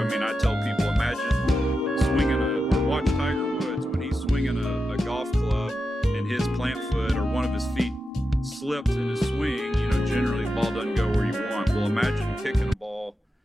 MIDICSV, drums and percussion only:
0, 0, Header, 1, 2, 480
1, 0, Start_track
1, 0, Tempo, 701754
1, 1018, Time_signature, 4, 2, 24, 8
1, 8714, End_track
2, 0, Start_track
2, 0, Title_t, "Drums"
2, 65, Note_on_c, 9, 82, 68
2, 66, Note_on_c, 9, 42, 88
2, 133, Note_off_c, 9, 82, 0
2, 134, Note_off_c, 9, 42, 0
2, 189, Note_on_c, 9, 82, 57
2, 257, Note_off_c, 9, 82, 0
2, 291, Note_on_c, 9, 42, 65
2, 297, Note_on_c, 9, 36, 105
2, 359, Note_off_c, 9, 42, 0
2, 365, Note_off_c, 9, 36, 0
2, 429, Note_on_c, 9, 82, 42
2, 498, Note_off_c, 9, 82, 0
2, 537, Note_on_c, 9, 38, 98
2, 538, Note_on_c, 9, 42, 94
2, 548, Note_on_c, 9, 82, 57
2, 606, Note_off_c, 9, 38, 0
2, 607, Note_off_c, 9, 42, 0
2, 616, Note_off_c, 9, 82, 0
2, 657, Note_on_c, 9, 36, 78
2, 671, Note_on_c, 9, 82, 49
2, 725, Note_off_c, 9, 36, 0
2, 739, Note_off_c, 9, 82, 0
2, 783, Note_on_c, 9, 46, 67
2, 787, Note_on_c, 9, 82, 51
2, 852, Note_off_c, 9, 46, 0
2, 855, Note_off_c, 9, 82, 0
2, 895, Note_on_c, 9, 36, 92
2, 907, Note_on_c, 9, 82, 46
2, 964, Note_off_c, 9, 36, 0
2, 975, Note_off_c, 9, 82, 0
2, 1012, Note_on_c, 9, 49, 77
2, 1015, Note_on_c, 9, 38, 108
2, 1017, Note_on_c, 9, 36, 119
2, 1080, Note_off_c, 9, 49, 0
2, 1083, Note_off_c, 9, 38, 0
2, 1085, Note_off_c, 9, 36, 0
2, 1377, Note_on_c, 9, 36, 115
2, 1380, Note_on_c, 9, 38, 110
2, 1445, Note_off_c, 9, 36, 0
2, 1448, Note_off_c, 9, 38, 0
2, 1495, Note_on_c, 9, 38, 110
2, 1496, Note_on_c, 9, 36, 111
2, 1563, Note_off_c, 9, 38, 0
2, 1565, Note_off_c, 9, 36, 0
2, 1857, Note_on_c, 9, 36, 105
2, 1861, Note_on_c, 9, 38, 106
2, 1926, Note_off_c, 9, 36, 0
2, 1929, Note_off_c, 9, 38, 0
2, 2097, Note_on_c, 9, 36, 104
2, 2097, Note_on_c, 9, 49, 82
2, 2100, Note_on_c, 9, 38, 111
2, 2165, Note_off_c, 9, 36, 0
2, 2166, Note_off_c, 9, 49, 0
2, 2168, Note_off_c, 9, 38, 0
2, 2461, Note_on_c, 9, 38, 60
2, 2529, Note_off_c, 9, 38, 0
2, 2581, Note_on_c, 9, 48, 60
2, 2649, Note_off_c, 9, 48, 0
2, 2694, Note_on_c, 9, 45, 93
2, 2762, Note_off_c, 9, 45, 0
2, 2813, Note_on_c, 9, 43, 96
2, 2882, Note_off_c, 9, 43, 0
2, 2933, Note_on_c, 9, 36, 109
2, 2933, Note_on_c, 9, 49, 84
2, 3001, Note_off_c, 9, 49, 0
2, 3002, Note_off_c, 9, 36, 0
2, 3166, Note_on_c, 9, 42, 69
2, 3235, Note_off_c, 9, 42, 0
2, 3411, Note_on_c, 9, 42, 80
2, 3412, Note_on_c, 9, 38, 98
2, 3479, Note_off_c, 9, 42, 0
2, 3481, Note_off_c, 9, 38, 0
2, 3646, Note_on_c, 9, 42, 79
2, 3650, Note_on_c, 9, 36, 82
2, 3714, Note_off_c, 9, 42, 0
2, 3718, Note_off_c, 9, 36, 0
2, 3769, Note_on_c, 9, 36, 82
2, 3837, Note_off_c, 9, 36, 0
2, 3892, Note_on_c, 9, 42, 77
2, 3960, Note_off_c, 9, 42, 0
2, 4124, Note_on_c, 9, 42, 61
2, 4128, Note_on_c, 9, 36, 88
2, 4193, Note_off_c, 9, 42, 0
2, 4197, Note_off_c, 9, 36, 0
2, 4372, Note_on_c, 9, 38, 90
2, 4372, Note_on_c, 9, 42, 92
2, 4440, Note_off_c, 9, 38, 0
2, 4441, Note_off_c, 9, 42, 0
2, 4616, Note_on_c, 9, 42, 67
2, 4684, Note_off_c, 9, 42, 0
2, 4731, Note_on_c, 9, 36, 75
2, 4800, Note_off_c, 9, 36, 0
2, 4853, Note_on_c, 9, 36, 116
2, 4853, Note_on_c, 9, 42, 75
2, 4921, Note_off_c, 9, 36, 0
2, 4921, Note_off_c, 9, 42, 0
2, 5081, Note_on_c, 9, 42, 72
2, 5149, Note_off_c, 9, 42, 0
2, 5331, Note_on_c, 9, 42, 79
2, 5332, Note_on_c, 9, 38, 108
2, 5399, Note_off_c, 9, 42, 0
2, 5400, Note_off_c, 9, 38, 0
2, 5572, Note_on_c, 9, 42, 72
2, 5640, Note_off_c, 9, 42, 0
2, 5695, Note_on_c, 9, 36, 86
2, 5763, Note_off_c, 9, 36, 0
2, 5825, Note_on_c, 9, 42, 85
2, 5893, Note_off_c, 9, 42, 0
2, 6059, Note_on_c, 9, 36, 98
2, 6061, Note_on_c, 9, 42, 59
2, 6128, Note_off_c, 9, 36, 0
2, 6130, Note_off_c, 9, 42, 0
2, 6303, Note_on_c, 9, 38, 99
2, 6303, Note_on_c, 9, 42, 99
2, 6371, Note_off_c, 9, 38, 0
2, 6372, Note_off_c, 9, 42, 0
2, 6552, Note_on_c, 9, 42, 64
2, 6621, Note_off_c, 9, 42, 0
2, 6661, Note_on_c, 9, 36, 83
2, 6671, Note_on_c, 9, 38, 34
2, 6730, Note_off_c, 9, 36, 0
2, 6739, Note_off_c, 9, 38, 0
2, 6783, Note_on_c, 9, 36, 109
2, 6785, Note_on_c, 9, 82, 68
2, 6787, Note_on_c, 9, 42, 81
2, 6852, Note_off_c, 9, 36, 0
2, 6854, Note_off_c, 9, 82, 0
2, 6856, Note_off_c, 9, 42, 0
2, 6914, Note_on_c, 9, 82, 60
2, 6983, Note_off_c, 9, 82, 0
2, 7020, Note_on_c, 9, 42, 73
2, 7088, Note_off_c, 9, 42, 0
2, 7148, Note_on_c, 9, 82, 45
2, 7216, Note_off_c, 9, 82, 0
2, 7266, Note_on_c, 9, 82, 64
2, 7268, Note_on_c, 9, 42, 84
2, 7270, Note_on_c, 9, 38, 106
2, 7334, Note_off_c, 9, 82, 0
2, 7337, Note_off_c, 9, 42, 0
2, 7338, Note_off_c, 9, 38, 0
2, 7390, Note_on_c, 9, 82, 41
2, 7458, Note_off_c, 9, 82, 0
2, 7499, Note_on_c, 9, 42, 83
2, 7502, Note_on_c, 9, 36, 79
2, 7567, Note_off_c, 9, 42, 0
2, 7570, Note_off_c, 9, 36, 0
2, 7621, Note_on_c, 9, 36, 82
2, 7632, Note_on_c, 9, 82, 43
2, 7690, Note_off_c, 9, 36, 0
2, 7700, Note_off_c, 9, 82, 0
2, 7747, Note_on_c, 9, 42, 86
2, 7754, Note_on_c, 9, 82, 60
2, 7816, Note_off_c, 9, 42, 0
2, 7822, Note_off_c, 9, 82, 0
2, 7873, Note_on_c, 9, 82, 55
2, 7941, Note_off_c, 9, 82, 0
2, 7981, Note_on_c, 9, 36, 98
2, 7983, Note_on_c, 9, 42, 63
2, 7990, Note_on_c, 9, 82, 54
2, 8050, Note_off_c, 9, 36, 0
2, 8051, Note_off_c, 9, 42, 0
2, 8058, Note_off_c, 9, 82, 0
2, 8107, Note_on_c, 9, 82, 45
2, 8176, Note_off_c, 9, 82, 0
2, 8225, Note_on_c, 9, 38, 95
2, 8226, Note_on_c, 9, 42, 86
2, 8226, Note_on_c, 9, 82, 49
2, 8293, Note_off_c, 9, 38, 0
2, 8294, Note_off_c, 9, 42, 0
2, 8295, Note_off_c, 9, 82, 0
2, 8349, Note_on_c, 9, 82, 43
2, 8417, Note_off_c, 9, 82, 0
2, 8464, Note_on_c, 9, 82, 49
2, 8467, Note_on_c, 9, 42, 68
2, 8533, Note_off_c, 9, 82, 0
2, 8536, Note_off_c, 9, 42, 0
2, 8582, Note_on_c, 9, 36, 81
2, 8588, Note_on_c, 9, 38, 35
2, 8588, Note_on_c, 9, 82, 46
2, 8650, Note_off_c, 9, 36, 0
2, 8656, Note_off_c, 9, 38, 0
2, 8657, Note_off_c, 9, 82, 0
2, 8714, End_track
0, 0, End_of_file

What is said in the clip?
I mean, I tell people, imagine swinging a or watch Tiger Woods when he's swinging a, a golf club and his plant foot or one of his feet slips in his swing, you know, generally the ball doesn't go where you want. Well, imagine kicking a ball,